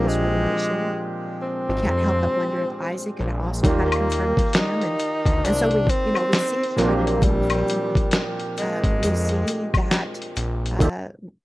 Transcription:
Already playing: analog synth bass A#1, felt piano A#2 F3 G#3 C4 D4 G4
0.08 tenor saxophone G#3
1.42 tenor saxophone C4
1.69 analog synth bass G#1
1.86 analog synth bass F2
3.20 analog synth bass A#1
3.63 analog synth bass D#2, felt piano D#3 A#3 F4 D5, tenor saxophone A#3, kick, closed hi-hat, shaker
3.68 felt piano G4
3.92 closed hi-hat, high woodblock
4.10 closed hi-hat, shaker
4.37 kick, closed hi-hat
4.53 tenor saxophone D#4, snare, closed hi-hat, shaker
4.81 closed hi-hat
4.99 closed hi-hat, shaker
5.25 analog synth bass D2, kick, closed hi-hat
5.44 analog synth bass C2, tenor saxophone D4, closed hi-hat, shaker
5.71 closed hi-hat
5.87 tenor saxophone C4, kick, closed hi-hat, shaker
6.15 closed hi-hat, high woodblock
6.33 snare, closed hi-hat, shaker
6.63 closed hi-hat
6.76 analog synth bass A#1, felt piano A#2 F3 A#3 C4, tenor saxophone A#3, snare, closed hi-hat, shaker
6.81 felt piano D4 F4
6.88 felt piano G4
7.07 closed hi-hat
7.22 tenor saxophone G3, kick, closed hi-hat, shaker
7.50 closed hi-hat, high woodblock
7.68 closed hi-hat, shaker
7.95 kick, closed hi-hat
8.11 snare, closed hi-hat, shaker
8.40 closed hi-hat
8.57 tenor saxophone G#3, closed hi-hat, shaker
8.84 analog synth bass G#1, kick, closed hi-hat
9.03 analog synth bass F2, closed hi-hat, shaker
9.29 closed hi-hat
9.47 closed hi-hat, shaker
9.74 kick, closed hi-hat, high woodblock
9.91 snare, closed hi-hat, shaker
10.22 closed hi-hat
10.36 analog synth bass A#1, closed hi-hat, shaker
10.66 closed hi-hat
10.79 analog synth bass D#2, felt piano D#3 A#3 D5, tenor saxophone A#3, kick, closed hi-hat, shaker
10.83 felt piano F4 G4

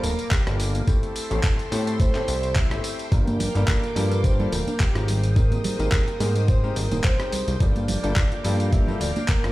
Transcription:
Already playing: string machine A#3 F5 G5 D6
0.03 analog synth bass D1, soft synth lead A#4, open hi-hat, tambourine
0.19 closed hi-hat, tambourine
0.31 soft synth lead G4, kick, clap, closed hi-hat, tambourine
0.46 analog synth bass G1, grand piano G3 A#3 D4 F4 A4, cross-stick, closed hi-hat, tambourine
0.60 open hi-hat, tambourine
0.75 closed hi-hat, tambourine
0.87 grand piano A3 C4 E4 G4 A4, soft synth lead A4, string machine A4 E5 G5 C6, kick, closed hi-hat, tambourine
1.03 closed hi-hat, tambourine
1.16 open hi-hat, tambourine
1.30 analog synth bass A1, grand piano A3 C4 E4 G4 A4, closed hi-hat, tambourine
1.43 kick, clap, closed hi-hat, tambourine
1.59 closed hi-hat, tambourine
1.71 analog synth bass A2, grand piano A3 C4 E4 G4 A4, open hi-hat, tambourine
1.87 closed hi-hat, tambourine
2.00 soft synth lead C5, kick, closed hi-hat, tambourine
2.14 grand piano A3 C4 E4 G4 A4, clap, closed hi-hat, tambourine
2.28 analog synth bass C2, open hi-hat, tambourine
2.43 closed hi-hat, tambourine
2.56 soft synth lead E5, kick, clap, closed hi-hat, tambourine
2.71 analog synth bass G1, grand piano A3 C4 E4 G4 A4, cross-stick, closed hi-hat, tambourine
2.84 open hi-hat, tambourine
2.99 closed hi-hat, tambourine
3.11 analog synth bass G1, synth arpeggio sound F3, grand piano G3 A#3 D4 F4 A#4, string machine A#3 F5 D6, soft synth lead A#4, kick, closed hi-hat, tambourine
3.27 synth arpeggio sound A#3, closed hi-hat, tambourine, high conga
3.40 synth arpeggio sound F3, open hi-hat, tambourine, low conga
3.55 analog synth bass G1, grand piano G3 A#3 D4 F4 A4, synth arpeggio sound D4, closed hi-hat, tambourine
3.68 synth arpeggio sound F3, kick, clap, closed hi-hat, tambourine
3.84 synth arpeggio sound F4, closed hi-hat, tambourine
3.95 analog synth bass G2, synth arpeggio sound F3, grand piano G3 A#3 D4 F4 A4, open hi-hat, tambourine, high conga
4.11 synth arpeggio sound F3, closed hi-hat, tambourine
4.24 synth arpeggio sound F3, soft synth lead C5, kick, closed hi-hat, tambourine
4.39 grand piano G3 A#3 D4 F4 A4, synth arpeggio sound A#3, tambourine, low conga
4.52 analog synth bass D1, synth arpeggio sound F3, soft synth lead A#4, open hi-hat, tambourine
4.67 synth arpeggio sound D4, closed hi-hat, tambourine, high conga
4.80 synth arpeggio sound F3, soft synth lead G4, kick, clap, closed hi-hat, tambourine
4.95 analog synth bass G#1, grand piano G#3 C4 D#4 G4 A#4, synth arpeggio sound F4, cross-stick, closed hi-hat, tambourine
5.08 synth arpeggio sound G3, string machine C5 G5 D#6, open hi-hat, tambourine
5.23 synth arpeggio sound G3, closed hi-hat, tambourine
5.36 synth arpeggio sound G3, grand piano G#3 C4 D#4 G4 A#4, soft synth lead A#4, kick, closed hi-hat, tambourine
5.52 synth arpeggio sound C4, closed hi-hat, tambourine, high conga
5.64 synth arpeggio sound G3, open hi-hat, tambourine, low conga
5.79 analog synth bass G#1, grand piano G#3 C4 D#4 G4 A#4, synth arpeggio sound D#4, closed hi-hat, tambourine
5.92 synth arpeggio sound G3, kick, clap, closed hi-hat, tambourine
6.08 synth arpeggio sound G4, closed hi-hat, tambourine
6.20 analog synth bass G#2, synth arpeggio sound G3, grand piano G#3 C4 D#4 G4 A#4, open hi-hat, tambourine, high conga
6.36 synth arpeggio sound G3, closed hi-hat, tambourine
6.48 synth arpeggio sound G3, soft synth lead C5, kick, closed hi-hat, tambourine
6.63 grand piano G#3 C4 D#4 G4 A#4, synth arpeggio sound C4, tambourine
6.76 analog synth bass G#1, synth arpeggio sound G3, soft synth lead A#4, open hi-hat, tambourine
6.91 analog synth bass D#1, synth arpeggio sound D#4, closed hi-hat, tambourine, high conga
7.04 synth arpeggio sound G3, soft synth lead C5, kick, clap, closed hi-hat, tambourine
7.19 grand piano G#3 C4 D#4 G4 A#4, synth arpeggio sound G4, cross-stick, closed hi-hat, tambourine
7.32 analog synth bass C2, synth arpeggio sound G3, open hi-hat, tambourine
7.47 analog synth bass C2, synth arpeggio sound G3, closed hi-hat, tambourine
7.60 analog synth bass G1, synth arpeggio sound F3, grand piano G3 A#3 D4 F4 A4, string machine A#3 F5 D6, soft synth lead D5, kick, closed hi-hat, tambourine
7.76 synth arpeggio sound A#3, closed hi-hat, tambourine, high conga
7.88 synth arpeggio sound F3, open hi-hat, tambourine, low conga
8.03 analog synth bass G1, grand piano G3 A#3 D4 F4 A4, synth arpeggio sound D4, closed hi-hat, tambourine
8.16 synth arpeggio sound F3, kick, clap, closed hi-hat, tambourine
8.32 synth arpeggio sound F4, closed hi-hat, tambourine
8.44 analog synth bass G2, synth arpeggio sound F3, grand piano G3 A#3 D4 F4 A4, open hi-hat, tambourine, high conga
8.60 synth arpeggio sound F3, closed hi-hat, tambourine
8.73 synth arpeggio sound F3, soft synth lead E5, kick, closed hi-hat, tambourine
8.87 grand piano G3 A#3 D4 F4 A4, synth arpeggio sound A#3, tambourine, low conga
9.01 analog synth bass D1, synth arpeggio sound F3, soft synth lead D5, open hi-hat, tambourine
9.16 synth arpeggio sound D4, closed hi-hat, tambourine, high conga
9.28 synth arpeggio sound F3, soft synth lead A#4, kick, clap, closed hi-hat, tambourine
9.43 analog synth bass G1, grand piano G3 A#3 D4 F4 A4, synth arpeggio sound F4, cross-stick, closed hi-hat, tambourine

